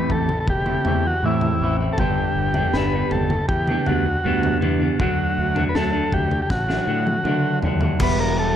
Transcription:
0.00 0.28 A2 medium
0.00 0.28 E3 medium
0.00 0.28 A3 medium
0.00 0.28 C4 medium
0.00 0.28 E4 medium
0.00 0.12 B4 loud
0.10 0.37 A1 medium
0.10 0.39 A4 medium
0.10 kick medium
0.10 floor tom medium
0.29 muted clean electric guitar stroke soft
0.29 mid tom medium
0.40 0.47 A4 medium
0.47 0.75 E1 medium
0.47 1.07 G4 medium
0.47 kick medium
0.47 mid tom medium
0.66 0.85 A3 medium
0.66 0.86 C4 medium
0.66 0.87 E4 medium
0.66 mid tom medium
0.85 1.13 E2 medium
0.85 1.04 E3 medium
0.85 1.04 A3 medium
0.85 1.04 C4 medium
0.85 1.04 E4 medium
0.85 floor tom medium
1.05 1.25 F#4 medium
1.05 muted clean electric guitar stroke medium
1.23 1.50 A2 medium
1.23 1.96 A2 medium
1.23 1.60 E3 medium
1.23 1.62 A3 medium
1.23 1.62 C4 medium
1.23 1.77 E4 medium
1.23 1.63 E4 medium
1.41 floor tom medium
1.61 1.88 A1 medium
1.61 1.96 E3 medium
1.61 1.82 A3 medium
1.61 1.81 C4 medium
1.61 1.79 E4 medium
1.80 1.98 A3 medium
1.80 1.97 C4 medium
1.80 1.96 E4 medium
1.93 1.99 A4 medium
1.98 2.26 G1 medium
1.98 2.73 G2 medium
1.98 2.74 D3 medium
1.98 2.56 G3 medium
1.98 2.55 B3 medium
1.98 2.54 D4 medium
1.98 2.76 G4 medium
1.98 kick loud
1.98 floor tom medium
2.35 2.63 G1 medium
2.54 2.74 G3 medium
2.54 2.75 B3 medium
2.54 2.77 D4 medium
2.54 floor tom medium
2.73 3.01 G1 medium
2.73 3.30 G2 medium
2.73 3.31 D3 medium
2.73 2.95 G3 medium
2.73 2.94 B3 medium
2.73 2.93 D4 loud
2.73 3.12 B4 medium
2.73 snare medium
2.93 3.31 G3 medium
2.93 3.31 B3 medium
2.93 3.30 D4 medium
3.11 3.39 G1 medium
3.11 3.46 A4 medium
3.11 floor tom medium
3.30 muted clean electric guitar stroke soft
3.30 mid tom medium
3.48 3.76 E2 medium
3.48 3.87 G4 medium
3.48 kick loud
3.67 3.87 B3 medium
3.67 3.88 D4 medium
3.67 mid tom medium
3.72 3.86 G3 medium
3.86 4.15 D2 medium
3.86 4.06 D3 medium
3.86 4.06 G3 medium
3.86 4.05 B3 medium
3.86 4.05 D4 medium
3.86 4.58 F#4 medium
3.86 floor tom medium
4.06 muted clean electric guitar stroke soft
4.24 4.53 D2 medium
4.24 4.97 G2 medium
4.24 4.59 D3 medium
4.24 4.60 G3 medium
4.24 4.61 B3 loud
4.24 4.62 D4 medium
4.43 floor tom medium
4.60 4.90 E2 medium
4.60 4.96 D3 medium
4.60 4.82 G3 medium
4.60 4.80 B3 medium
4.60 4.78 D4 medium
4.60 mid tom medium
4.80 4.98 G3 medium
4.80 4.98 B3 medium
4.80 4.97 D4 medium
4.99 5.28 D2 medium
4.99 5.74 D3 medium
4.99 5.57 F#3 medium
4.99 5.56 A3 loud
4.99 5.54 D4 medium
4.99 5.64 F#4 medium
4.99 kick loud
4.99 floor tom medium
5.38 5.65 D2 medium
5.55 5.74 F#3 medium
5.55 5.75 A3 medium
5.55 5.76 D4 medium
5.55 floor tom medium
5.69 5.75 B4 medium
5.75 6.03 D2 medium
5.75 6.31 D3 medium
5.75 5.95 F#3 medium
5.75 5.93 A3 medium
5.75 5.92 D4 loud
5.75 6.14 A4 medium
5.75 snare medium
5.93 6.32 F#3 medium
5.93 6.31 A3 medium
5.93 6.30 D4 medium
6.12 6.40 D2 medium
6.12 6.41 G4 medium
6.12 kick medium
6.12 floor tom medium
6.31 muted clean electric guitar stroke soft
6.31 mid tom medium
6.42 6.50 G4 medium
6.50 6.78 A1 medium
6.50 7.59 F#4 medium
6.50 kick medium
6.50 snare medium
6.68 6.86 F#3 medium
6.68 6.87 A3 medium
6.68 6.87 D4 medium
6.68 snare medium
6.86 7.15 A2 medium
6.86 7.23 D3 medium
6.86 7.06 F#3 medium
6.86 7.06 A3 medium
6.86 7.05 D4 medium
7.06 muted clean electric guitar stroke soft
7.06 high tom medium
7.24 7.61 D3 medium
7.24 7.53 D3 medium
7.24 7.63 F#3 medium
7.24 7.63 A3 medium
7.24 7.65 D4 medium
7.24 mid tom medium
7.62 7.91 D#2 medium
7.62 7.98 D3 medium
7.62 7.83 F#3 medium
7.62 7.82 A3 medium
7.62 7.80 D4 medium
7.62 floor tom medium
7.81 7.99 F#3 medium
7.81 7.99 A3 medium
7.81 7.98 D4 medium
7.81 floor tom medium
7.99 8.55 E1 medium
7.99 8.55 E3 medium
7.99 8.55 G3 medium
7.99 8.55 B3 medium
7.99 8.55 E4 medium
7.99 kick loud
7.99 crash loud
8.03 8.19 B4 medium
8.20 8.37 A#4 medium
8.39 8.55 A4 medium

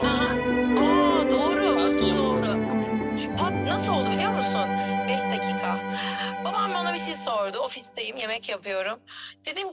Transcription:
0.00 1.97 D2 soft
0.00 0.39 D3 soft
0.00 0.80 B3 medium
0.00 0.80 B4 medium
0.00 0.81 B4 soft
0.22 0.67 B3 soft
0.50 0.97 D4 soft
0.78 1.11 D4 medium
0.78 1.26 G4 soft
0.78 2.02 G4 soft
0.78 1.10 D5 soft
1.08 1.40 C4 medium
1.08 1.57 B4 soft
1.08 1.38 C5 soft
1.37 2.01 D4 medium
1.37 1.87 D5 soft
1.37 2.03 D5 soft
1.69 2.00 B4 soft
2.00 3.30 D2 soft
2.00 3.34 A3 soft
2.00 2.67 F#4 soft
2.00 3.34 A4 soft
2.33 2.87 A2 soft
2.66 3.21 C4 soft
3.00 3.34 D4 soft
3.33 6.93 G2 soft
3.33 6.94 G3 soft
3.33 6.94 B4 soft
3.33 6.93 G5 soft
3.40 6.99 G3 soft
3.47 7.07 B3 soft
3.54 7.14 D4 soft
3.61 7.21 G4 soft
3.69 7.28 D5 soft

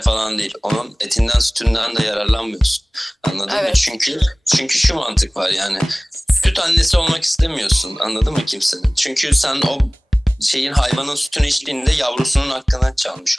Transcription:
0.06 kick medium
0.06 closed hi-hat medium
0.40 snare soft
0.40 closed hi-hat medium
0.69 snare loud
0.69 clap medium
0.69 closed hi-hat medium
1.04 open hi-hat soft
1.19 kick medium
1.32 kick medium
1.32 closed hi-hat medium
1.64 kick medium
1.64 closed hi-hat medium
1.83 closed hi-hat soft
1.97 snare medium
1.97 clap medium
1.97 closed hi-hat medium
2.28 kick medium
2.28 closed hi-hat medium
2.61 kick medium
2.61 closed hi-hat medium
2.94 closed hi-hat medium
3.24 snare loud
3.24 clap medium
3.24 closed hi-hat medium
3.58 open hi-hat soft
3.74 kick medium
3.74 closed hi-hat soft
3.88 closed hi-hat medium
4.19 kick medium
4.19 closed hi-hat medium
4.52 snare loud
4.52 clap medium
4.52 closed hi-hat medium
4.84 kick medium
4.84 closed hi-hat medium
5.17 kick medium
5.17 closed hi-hat medium
5.50 snare soft
5.50 closed hi-hat medium
5.80 snare loud
5.80 clap medium
5.80 closed hi-hat medium
6.14 closed hi-hat medium
6.30 kick medium
6.42 kick medium
6.42 closed hi-hat medium
6.75 kick medium
6.75 closed hi-hat medium
6.93 kick medium
6.93 closed hi-hat soft
7.07 snare medium
7.07 clap medium
7.07 closed hi-hat medium
7.38 kick medium
7.38 closed hi-hat medium
7.71 kick loud
7.71 crash medium
8.05 closed hi-hat medium
8.22 kick medium
8.22 closed hi-hat soft
8.35 snare loud
8.35 clap medium
8.35 closed hi-hat loud
8.69 closed hi-hat medium
8.84 kick loud
8.84 closed hi-hat soft
8.97 closed hi-hat medium
9.30 kick medium
9.30 closed hi-hat medium
9.47 closed hi-hat soft
9.62 snare loud
9.62 clap medium
9.62 closed hi-hat medium
9.80 kick medium
9.93 closed hi-hat medium
10.13 kick medium
10.13 closed hi-hat soft
10.27 kick loud
10.27 closed hi-hat medium
10.60 closed hi-hat medium
10.77 kick medium
10.90 snare loud
10.90 clap medium
10.90 closed hi-hat medium
11.24 closed hi-hat medium
11.40 kick medium
11.40 closed hi-hat soft
11.53 closed hi-hat medium
11.85 kick loud
11.85 closed hi-hat medium
12.03 closed hi-hat soft
12.18 snare loud
12.18 clap medium
12.18 closed hi-hat medium
12.35 kick medium
12.49 closed hi-hat medium
12.68 kick medium
12.68 closed hi-hat soft
12.82 kick loud
12.82 closed hi-hat medium
13.15 snare soft
13.15 closed hi-hat medium

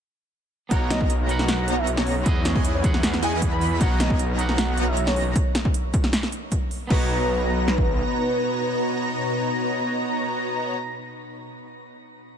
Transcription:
0.69 2.24 B1 medium
0.69 1.26 B3 medium
0.69 2.24 B3 medium
0.69 0.98 B3 medium
0.69 1.26 D#4 medium
0.69 2.24 D#4 medium
0.69 1.27 F#4 medium
0.69 0.98 F#4 medium
0.69 2.24 A#4 medium
0.69 1.27 A#4 medium
0.69 0.98 C#5 medium
0.69 0.98 D#5 medium
0.69 0.86 F#5 loud
0.69 0.98 A#5 medium
0.69 kick loud
0.69 closed hi-hat medium
0.73 1.28 C#5 loud
0.90 1.13 D#5 loud
0.90 snare medium
0.90 closed hi-hat medium
1.01 1.66 B3 medium
1.01 1.66 F#4 medium
1.01 1.66 C#5 medium
1.01 1.66 D#5 medium
1.01 1.66 A#5 medium
1.01 kick loud
1.10 closed hi-hat medium
1.27 2.23 B3 medium
1.27 2.23 D#4 medium
1.27 2.24 F#4 medium
1.27 2.24 A#4 medium
1.27 2.25 F#5 medium
1.27 closed hi-hat medium
1.39 snare medium
1.48 1.80 F#5 medium
1.48 snare loud
1.48 closed hi-hat medium
1.68 2.25 B3 medium
1.68 2.25 F#4 medium
1.68 2.25 C#5 medium
1.68 2.25 D#5 medium
1.68 2.25 A#5 loud
1.68 2.25 A#5 medium
1.68 closed hi-hat medium
1.78 1.93 E5 medium
1.87 closed hi-hat medium
1.97 2.12 C#5 medium
1.97 snare medium
2.07 open hi-hat medium
2.24 3.79 E2 medium
2.24 3.79 E3 medium
2.24 2.81 B3 loud
2.24 2.81 E4 medium
2.24 2.82 F#4 medium
2.24 3.79 F#4 medium
2.24 3.79 G#4 medium
2.24 2.82 G#4 medium
2.24 5.33 D#5 medium
2.24 kick loud
2.24 closed hi-hat medium
2.28 2.83 D#5 loud
2.45 2.68 C#5 loud
2.45 snare medium
2.45 closed hi-hat medium
2.55 2.73 E3 medium
2.55 2.73 E4 medium
2.55 2.73 D#5 medium
2.55 2.73 F#5 medium
2.55 2.73 G#5 medium
2.55 2.73 G#5 loud
2.55 kick loud
2.65 closed hi-hat medium
2.75 2.90 C#5 medium
2.82 3.77 B3 medium
2.82 3.78 E4 medium
2.82 3.79 F#4 medium
2.82 3.79 G#4 medium
2.82 kick loud
2.82 closed hi-hat medium
2.86 3.80 F#5 medium
2.94 snare medium
3.03 snare loud
3.03 closed hi-hat medium
3.14 snare medium
3.23 3.31 E3 medium
3.23 3.31 E4 medium
3.23 3.31 D#5 medium
3.23 3.31 F#5 medium
3.23 3.31 G#5 medium
3.23 3.45 G#5 loud
3.23 3.31 G#5 medium
3.23 closed hi-hat medium
3.33 3.78 E3 medium
3.33 3.79 E4 medium
3.33 3.79 D#5 medium
3.33 3.79 F#5 medium
3.33 3.78 B5 medium
3.33 3.79 B5 loud
3.42 kick medium
3.42 closed hi-hat medium
3.52 3.75 B5 loud
3.61 open hi-hat medium
3.79 5.34 B1 medium
3.79 4.36 B3 loud
3.79 4.08 B3 medium
3.79 5.34 B3 medium
3.79 4.36 D#4 medium
3.79 4.37 F#4 medium
3.79 4.08 F#4 medium
3.79 5.34 A#4 medium
3.79 4.37 A#4 medium
3.79 4.08 C#5 medium
3.79 4.08 D#5 medium
3.79 3.96 F#5 loud
3.79 4.08 A#5 medium
3.79 kick loud
3.79 closed hi-hat medium
3.83 4.38 C#5 loud
4.00 4.23 D#5 loud
4.00 snare medium
4.00 closed hi-hat medium
4.10 4.75 B3 medium
4.10 4.75 F#4 medium
4.10 4.75 C#5 medium
4.10 4.75 D#5 medium
4.10 4.75 A#5 medium
4.10 kick loud
4.19 closed hi-hat medium
4.37 5.32 B3 medium
4.37 5.33 D#4 medium
4.37 5.33 F#4 medium
4.37 5.34 A#4 medium
4.37 closed hi-hat medium
4.41 5.34 F#5 medium
4.49 snare medium
4.58 4.89 F#5 medium
4.58 snare loud
4.58 closed hi-hat medium
4.77 5.34 B3 medium
4.77 5.34 F#4 medium
4.77 5.34 C#5 medium
4.77 5.34 D#5 medium
4.77 5.34 A#5 medium
4.77 closed hi-hat medium
4.88 5.03 E5 medium
4.97 closed hi-hat medium
5.07 5.22 C#5 medium
5.07 snare medium
5.16 open hi-hat medium
5.36 kick loud
5.36 closed hi-hat medium
5.55 snare medium
5.55 closed hi-hat medium
5.65 kick loud
5.74 closed hi-hat medium
5.94 kick loud
5.94 closed hi-hat medium
6.04 snare medium
6.13 snare loud
6.13 closed hi-hat medium
6.23 snare medium
6.32 closed hi-hat medium
6.52 kick medium
6.52 closed hi-hat medium
6.71 open hi-hat medium
6.87 8.03 B1 loud
6.87 10.76 B2 medium
6.87 11.45 B3 medium
6.87 10.76 B3 medium
6.87 11.45 D#4 medium
6.87 10.76 D#4 medium
6.87 11.46 F#4 medium
6.87 10.76 F#4 medium
6.87 10.76 B4 loud
6.87 10.76 C#5 medium
6.87 10.76 D#5 medium
6.87 10.76 A#5 loud
6.87 10.76 A#5 medium
6.87 kick loud
6.87 crash medium
6.92 11.47 B4 medium
6.92 11.48 C#5 loud
7.68 snare medium
7.78 kick medium

